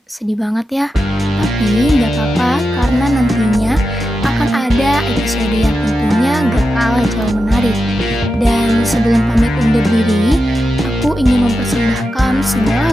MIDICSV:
0, 0, Header, 1, 7, 480
1, 0, Start_track
1, 0, Key_signature, -2, "minor"
1, 0, Tempo, 468750
1, 979, Time_signature, 4, 2, 24, 8
1, 13225, End_track
2, 0, Start_track
2, 0, Title_t, "Tonewheel organ"
2, 0, Program_c, 0, 16
2, 964, Note_on_c, 0, 55, 59
2, 968, Note_on_c, 0, 58, 59
2, 974, Note_on_c, 0, 70, 68
2, 13225, Note_off_c, 0, 55, 0
2, 13225, Note_off_c, 0, 58, 0
2, 13225, Note_off_c, 0, 70, 0
2, 13225, End_track
3, 0, Start_track
3, 0, Title_t, "Distorted electric guitar"
3, 0, Program_c, 1, 30
3, 977, Note_on_c, 1, 43, 87
3, 991, Note_on_c, 1, 55, 101
3, 1450, Note_off_c, 1, 43, 0
3, 1456, Note_on_c, 1, 46, 83
3, 1457, Note_off_c, 1, 55, 0
3, 1470, Note_on_c, 1, 58, 106
3, 1929, Note_off_c, 1, 46, 0
3, 1936, Note_off_c, 1, 58, 0
3, 1942, Note_on_c, 1, 50, 77
3, 1951, Note_on_c, 1, 62, 98
3, 2406, Note_off_c, 1, 50, 0
3, 2410, Note_on_c, 1, 53, 82
3, 2416, Note_off_c, 1, 62, 0
3, 2420, Note_on_c, 1, 65, 111
3, 2886, Note_off_c, 1, 53, 0
3, 2891, Note_off_c, 1, 65, 0
3, 2913, Note_on_c, 1, 48, 92
3, 2917, Note_on_c, 1, 60, 99
3, 3377, Note_off_c, 1, 48, 0
3, 3379, Note_off_c, 1, 60, 0
3, 3381, Note_on_c, 1, 46, 93
3, 3394, Note_on_c, 1, 58, 92
3, 3611, Note_off_c, 1, 46, 0
3, 3616, Note_on_c, 1, 43, 74
3, 3617, Note_off_c, 1, 58, 0
3, 3808, Note_off_c, 1, 43, 0
3, 3860, Note_on_c, 1, 43, 91
3, 3869, Note_on_c, 1, 55, 113
3, 4330, Note_off_c, 1, 43, 0
3, 4333, Note_on_c, 1, 46, 93
3, 4334, Note_off_c, 1, 55, 0
3, 4344, Note_on_c, 1, 58, 109
3, 4567, Note_off_c, 1, 46, 0
3, 4572, Note_off_c, 1, 58, 0
3, 4816, Note_on_c, 1, 43, 100
3, 4823, Note_on_c, 1, 55, 107
3, 5286, Note_on_c, 1, 46, 94
3, 5287, Note_off_c, 1, 43, 0
3, 5291, Note_off_c, 1, 55, 0
3, 5298, Note_on_c, 1, 58, 105
3, 5763, Note_off_c, 1, 46, 0
3, 5768, Note_off_c, 1, 58, 0
3, 5775, Note_on_c, 1, 50, 85
3, 5779, Note_on_c, 1, 62, 94
3, 6247, Note_off_c, 1, 50, 0
3, 6249, Note_off_c, 1, 62, 0
3, 6252, Note_on_c, 1, 53, 89
3, 6255, Note_on_c, 1, 65, 105
3, 6737, Note_off_c, 1, 53, 0
3, 6737, Note_on_c, 1, 48, 94
3, 6749, Note_off_c, 1, 65, 0
3, 6749, Note_on_c, 1, 60, 100
3, 7208, Note_off_c, 1, 48, 0
3, 7214, Note_off_c, 1, 60, 0
3, 7216, Note_on_c, 1, 46, 83
3, 7226, Note_on_c, 1, 58, 105
3, 7448, Note_off_c, 1, 46, 0
3, 7453, Note_off_c, 1, 58, 0
3, 7455, Note_on_c, 1, 43, 68
3, 7646, Note_off_c, 1, 43, 0
3, 7696, Note_on_c, 1, 43, 91
3, 7702, Note_on_c, 1, 55, 96
3, 8167, Note_off_c, 1, 43, 0
3, 8170, Note_off_c, 1, 55, 0
3, 8179, Note_on_c, 1, 46, 83
3, 8186, Note_on_c, 1, 58, 92
3, 8409, Note_off_c, 1, 46, 0
3, 8413, Note_off_c, 1, 58, 0
3, 8665, Note_on_c, 1, 43, 83
3, 8667, Note_on_c, 1, 55, 107
3, 9132, Note_off_c, 1, 43, 0
3, 9134, Note_off_c, 1, 55, 0
3, 9138, Note_on_c, 1, 46, 96
3, 9146, Note_on_c, 1, 58, 96
3, 9609, Note_off_c, 1, 46, 0
3, 9614, Note_off_c, 1, 58, 0
3, 9623, Note_on_c, 1, 50, 77
3, 9635, Note_on_c, 1, 62, 101
3, 10092, Note_off_c, 1, 50, 0
3, 10098, Note_off_c, 1, 62, 0
3, 10101, Note_on_c, 1, 53, 94
3, 10106, Note_on_c, 1, 65, 97
3, 10571, Note_off_c, 1, 53, 0
3, 10574, Note_off_c, 1, 65, 0
3, 10579, Note_on_c, 1, 48, 94
3, 10585, Note_on_c, 1, 60, 110
3, 11051, Note_off_c, 1, 48, 0
3, 11054, Note_off_c, 1, 60, 0
3, 11058, Note_on_c, 1, 46, 105
3, 11070, Note_on_c, 1, 58, 102
3, 11290, Note_off_c, 1, 46, 0
3, 11296, Note_off_c, 1, 58, 0
3, 11303, Note_on_c, 1, 43, 77
3, 11492, Note_off_c, 1, 43, 0
3, 11532, Note_on_c, 1, 43, 82
3, 11542, Note_on_c, 1, 55, 98
3, 12008, Note_off_c, 1, 43, 0
3, 12013, Note_off_c, 1, 55, 0
3, 12028, Note_on_c, 1, 46, 96
3, 12034, Note_on_c, 1, 58, 115
3, 12256, Note_off_c, 1, 46, 0
3, 12259, Note_off_c, 1, 58, 0
3, 12496, Note_on_c, 1, 43, 94
3, 12508, Note_on_c, 1, 55, 100
3, 12964, Note_on_c, 1, 46, 91
3, 12971, Note_off_c, 1, 43, 0
3, 12975, Note_on_c, 1, 58, 98
3, 12977, Note_off_c, 1, 55, 0
3, 13225, Note_off_c, 1, 46, 0
3, 13225, Note_off_c, 1, 58, 0
3, 13225, End_track
4, 0, Start_track
4, 0, Title_t, "Picked electric bass"
4, 0, Program_c, 2, 34
4, 975, Note_on_c, 2, 31, 88
4, 1423, Note_off_c, 2, 31, 0
4, 1444, Note_on_c, 2, 34, 83
4, 1896, Note_off_c, 2, 34, 0
4, 1938, Note_on_c, 2, 38, 99
4, 2384, Note_off_c, 2, 38, 0
4, 2398, Note_on_c, 2, 41, 89
4, 2852, Note_off_c, 2, 41, 0
4, 2888, Note_on_c, 2, 36, 85
4, 3338, Note_off_c, 2, 36, 0
4, 3383, Note_on_c, 2, 34, 83
4, 3603, Note_off_c, 2, 34, 0
4, 3619, Note_on_c, 2, 31, 81
4, 3840, Note_off_c, 2, 31, 0
4, 3849, Note_on_c, 2, 31, 99
4, 4298, Note_off_c, 2, 31, 0
4, 4324, Note_on_c, 2, 34, 98
4, 4552, Note_off_c, 2, 34, 0
4, 4812, Note_on_c, 2, 31, 95
4, 5259, Note_off_c, 2, 31, 0
4, 5278, Note_on_c, 2, 34, 98
4, 5731, Note_off_c, 2, 34, 0
4, 5767, Note_on_c, 2, 38, 98
4, 6216, Note_off_c, 2, 38, 0
4, 6238, Note_on_c, 2, 41, 96
4, 6692, Note_off_c, 2, 41, 0
4, 6730, Note_on_c, 2, 36, 96
4, 7178, Note_off_c, 2, 36, 0
4, 7203, Note_on_c, 2, 34, 95
4, 7428, Note_off_c, 2, 34, 0
4, 7434, Note_on_c, 2, 31, 75
4, 7666, Note_off_c, 2, 31, 0
4, 7682, Note_on_c, 2, 31, 90
4, 8134, Note_off_c, 2, 31, 0
4, 8162, Note_on_c, 2, 34, 95
4, 8391, Note_off_c, 2, 34, 0
4, 8643, Note_on_c, 2, 31, 88
4, 9095, Note_off_c, 2, 31, 0
4, 9120, Note_on_c, 2, 34, 89
4, 9573, Note_off_c, 2, 34, 0
4, 9602, Note_on_c, 2, 38, 90
4, 10055, Note_off_c, 2, 38, 0
4, 10089, Note_on_c, 2, 41, 85
4, 10539, Note_off_c, 2, 41, 0
4, 10563, Note_on_c, 2, 36, 89
4, 11016, Note_off_c, 2, 36, 0
4, 11052, Note_on_c, 2, 34, 90
4, 11264, Note_off_c, 2, 34, 0
4, 11270, Note_on_c, 2, 31, 76
4, 11506, Note_off_c, 2, 31, 0
4, 11524, Note_on_c, 2, 31, 94
4, 11977, Note_off_c, 2, 31, 0
4, 11999, Note_on_c, 2, 34, 86
4, 12228, Note_off_c, 2, 34, 0
4, 12481, Note_on_c, 2, 31, 91
4, 12936, Note_off_c, 2, 31, 0
4, 12960, Note_on_c, 2, 34, 98
4, 13225, Note_off_c, 2, 34, 0
4, 13225, End_track
5, 0, Start_track
5, 0, Title_t, "Muted distorted electric guitar strokes"
5, 4583, Note_on_c, 9, 29, 61
5, 4686, Note_off_c, 9, 29, 0
5, 8416, Note_on_c, 9, 29, 55
5, 8519, Note_off_c, 9, 29, 0
5, 12262, Note_on_c, 9, 29, 57
5, 12365, Note_off_c, 9, 29, 0
5, 13225, End_track
6, 0, Start_track
6, 0, Title_t, "Muted picked electric bass strokes"
6, 4560, Note_on_c, 9, 29, 40
6, 4662, Note_off_c, 9, 29, 0
6, 8414, Note_on_c, 9, 29, 39
6, 8517, Note_off_c, 9, 29, 0
6, 12234, Note_on_c, 9, 29, 42
6, 12336, Note_off_c, 9, 29, 0
6, 13225, End_track
7, 0, Start_track
7, 0, Title_t, "Drums"
7, 981, Note_on_c, 9, 36, 109
7, 984, Note_on_c, 9, 42, 88
7, 1083, Note_off_c, 9, 36, 0
7, 1086, Note_off_c, 9, 42, 0
7, 1224, Note_on_c, 9, 42, 72
7, 1326, Note_off_c, 9, 42, 0
7, 1465, Note_on_c, 9, 42, 94
7, 1473, Note_on_c, 9, 38, 97
7, 1567, Note_off_c, 9, 42, 0
7, 1575, Note_off_c, 9, 38, 0
7, 1705, Note_on_c, 9, 42, 78
7, 1807, Note_off_c, 9, 42, 0
7, 1936, Note_on_c, 9, 42, 103
7, 1939, Note_on_c, 9, 36, 104
7, 2039, Note_off_c, 9, 42, 0
7, 2041, Note_off_c, 9, 36, 0
7, 2180, Note_on_c, 9, 42, 71
7, 2282, Note_off_c, 9, 42, 0
7, 2415, Note_on_c, 9, 42, 90
7, 2423, Note_on_c, 9, 38, 109
7, 2517, Note_off_c, 9, 42, 0
7, 2525, Note_off_c, 9, 38, 0
7, 2652, Note_on_c, 9, 42, 71
7, 2755, Note_off_c, 9, 42, 0
7, 2892, Note_on_c, 9, 42, 91
7, 2894, Note_on_c, 9, 36, 106
7, 2995, Note_off_c, 9, 42, 0
7, 2997, Note_off_c, 9, 36, 0
7, 3021, Note_on_c, 9, 38, 33
7, 3123, Note_off_c, 9, 38, 0
7, 3133, Note_on_c, 9, 42, 75
7, 3235, Note_off_c, 9, 42, 0
7, 3371, Note_on_c, 9, 42, 95
7, 3379, Note_on_c, 9, 38, 105
7, 3473, Note_off_c, 9, 42, 0
7, 3481, Note_off_c, 9, 38, 0
7, 3616, Note_on_c, 9, 42, 68
7, 3719, Note_off_c, 9, 42, 0
7, 3855, Note_on_c, 9, 42, 93
7, 3856, Note_on_c, 9, 36, 108
7, 3958, Note_off_c, 9, 36, 0
7, 3958, Note_off_c, 9, 42, 0
7, 4100, Note_on_c, 9, 42, 71
7, 4108, Note_on_c, 9, 38, 35
7, 4202, Note_off_c, 9, 42, 0
7, 4210, Note_off_c, 9, 38, 0
7, 4336, Note_on_c, 9, 42, 88
7, 4344, Note_on_c, 9, 38, 100
7, 4438, Note_off_c, 9, 42, 0
7, 4446, Note_off_c, 9, 38, 0
7, 4468, Note_on_c, 9, 38, 35
7, 4570, Note_off_c, 9, 38, 0
7, 4582, Note_on_c, 9, 42, 63
7, 4684, Note_off_c, 9, 42, 0
7, 4814, Note_on_c, 9, 36, 95
7, 4818, Note_on_c, 9, 42, 87
7, 4916, Note_off_c, 9, 36, 0
7, 4921, Note_off_c, 9, 42, 0
7, 5053, Note_on_c, 9, 42, 68
7, 5155, Note_off_c, 9, 42, 0
7, 5288, Note_on_c, 9, 42, 83
7, 5296, Note_on_c, 9, 38, 99
7, 5390, Note_off_c, 9, 42, 0
7, 5398, Note_off_c, 9, 38, 0
7, 5530, Note_on_c, 9, 42, 70
7, 5632, Note_off_c, 9, 42, 0
7, 5768, Note_on_c, 9, 36, 109
7, 5768, Note_on_c, 9, 42, 100
7, 5870, Note_off_c, 9, 36, 0
7, 5870, Note_off_c, 9, 42, 0
7, 6012, Note_on_c, 9, 42, 74
7, 6115, Note_off_c, 9, 42, 0
7, 6251, Note_on_c, 9, 42, 92
7, 6260, Note_on_c, 9, 38, 117
7, 6354, Note_off_c, 9, 42, 0
7, 6362, Note_off_c, 9, 38, 0
7, 6494, Note_on_c, 9, 42, 68
7, 6597, Note_off_c, 9, 42, 0
7, 6729, Note_on_c, 9, 36, 97
7, 6732, Note_on_c, 9, 42, 95
7, 6831, Note_off_c, 9, 36, 0
7, 6834, Note_off_c, 9, 42, 0
7, 6971, Note_on_c, 9, 42, 73
7, 7074, Note_off_c, 9, 42, 0
7, 7208, Note_on_c, 9, 42, 92
7, 7216, Note_on_c, 9, 38, 110
7, 7310, Note_off_c, 9, 42, 0
7, 7318, Note_off_c, 9, 38, 0
7, 7450, Note_on_c, 9, 42, 71
7, 7553, Note_off_c, 9, 42, 0
7, 7688, Note_on_c, 9, 36, 101
7, 7696, Note_on_c, 9, 42, 101
7, 7790, Note_off_c, 9, 36, 0
7, 7798, Note_off_c, 9, 42, 0
7, 7933, Note_on_c, 9, 42, 62
7, 8035, Note_off_c, 9, 42, 0
7, 8064, Note_on_c, 9, 38, 32
7, 8167, Note_off_c, 9, 38, 0
7, 8192, Note_on_c, 9, 38, 62
7, 8294, Note_off_c, 9, 38, 0
7, 8302, Note_on_c, 9, 48, 67
7, 8404, Note_off_c, 9, 48, 0
7, 8422, Note_on_c, 9, 45, 91
7, 8524, Note_off_c, 9, 45, 0
7, 8539, Note_on_c, 9, 43, 84
7, 8642, Note_off_c, 9, 43, 0
7, 8650, Note_on_c, 9, 36, 102
7, 8660, Note_on_c, 9, 42, 77
7, 8753, Note_off_c, 9, 36, 0
7, 8762, Note_off_c, 9, 42, 0
7, 8900, Note_on_c, 9, 42, 69
7, 9002, Note_off_c, 9, 42, 0
7, 9136, Note_on_c, 9, 42, 77
7, 9144, Note_on_c, 9, 38, 96
7, 9238, Note_off_c, 9, 42, 0
7, 9247, Note_off_c, 9, 38, 0
7, 9366, Note_on_c, 9, 42, 71
7, 9469, Note_off_c, 9, 42, 0
7, 9599, Note_on_c, 9, 42, 98
7, 9604, Note_on_c, 9, 36, 108
7, 9701, Note_off_c, 9, 42, 0
7, 9707, Note_off_c, 9, 36, 0
7, 9842, Note_on_c, 9, 42, 70
7, 9850, Note_on_c, 9, 38, 35
7, 9944, Note_off_c, 9, 42, 0
7, 9953, Note_off_c, 9, 38, 0
7, 10083, Note_on_c, 9, 42, 94
7, 10091, Note_on_c, 9, 38, 101
7, 10185, Note_off_c, 9, 42, 0
7, 10194, Note_off_c, 9, 38, 0
7, 10331, Note_on_c, 9, 42, 69
7, 10433, Note_off_c, 9, 42, 0
7, 10563, Note_on_c, 9, 42, 95
7, 10566, Note_on_c, 9, 36, 105
7, 10666, Note_off_c, 9, 42, 0
7, 10668, Note_off_c, 9, 36, 0
7, 10804, Note_on_c, 9, 42, 73
7, 10906, Note_off_c, 9, 42, 0
7, 11042, Note_on_c, 9, 42, 92
7, 11050, Note_on_c, 9, 38, 109
7, 11145, Note_off_c, 9, 42, 0
7, 11153, Note_off_c, 9, 38, 0
7, 11282, Note_on_c, 9, 42, 69
7, 11384, Note_off_c, 9, 42, 0
7, 11526, Note_on_c, 9, 42, 93
7, 11527, Note_on_c, 9, 36, 105
7, 11629, Note_off_c, 9, 36, 0
7, 11629, Note_off_c, 9, 42, 0
7, 11767, Note_on_c, 9, 42, 65
7, 11869, Note_off_c, 9, 42, 0
7, 11890, Note_on_c, 9, 38, 32
7, 11992, Note_off_c, 9, 38, 0
7, 11999, Note_on_c, 9, 42, 84
7, 12007, Note_on_c, 9, 38, 115
7, 12102, Note_off_c, 9, 42, 0
7, 12110, Note_off_c, 9, 38, 0
7, 12131, Note_on_c, 9, 38, 36
7, 12233, Note_off_c, 9, 38, 0
7, 12246, Note_on_c, 9, 42, 69
7, 12348, Note_off_c, 9, 42, 0
7, 12479, Note_on_c, 9, 42, 84
7, 12486, Note_on_c, 9, 36, 96
7, 12581, Note_off_c, 9, 42, 0
7, 12588, Note_off_c, 9, 36, 0
7, 12722, Note_on_c, 9, 42, 74
7, 12824, Note_off_c, 9, 42, 0
7, 12856, Note_on_c, 9, 38, 34
7, 12959, Note_off_c, 9, 38, 0
7, 12968, Note_on_c, 9, 42, 86
7, 12976, Note_on_c, 9, 38, 114
7, 13070, Note_off_c, 9, 42, 0
7, 13079, Note_off_c, 9, 38, 0
7, 13225, End_track
0, 0, End_of_file